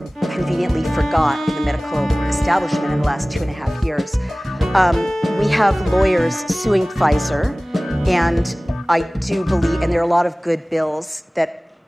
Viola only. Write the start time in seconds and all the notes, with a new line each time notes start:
0.15 D4
0.23 B3
0.85 D4
1.16 D#4
1.79 D4
4.62 F#4
4.93 A4
5.73 F#4
5.87 D#4
6.19 D4
6.51 F#4
6.97 F#4
7.13 D4
7.45 B3
9.62 D#4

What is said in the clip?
conveniently forgot in the medical establishment in the last two and a half years. Um, we have lawyers suing Pfizer, and I do believe, and there are a lot of good bills that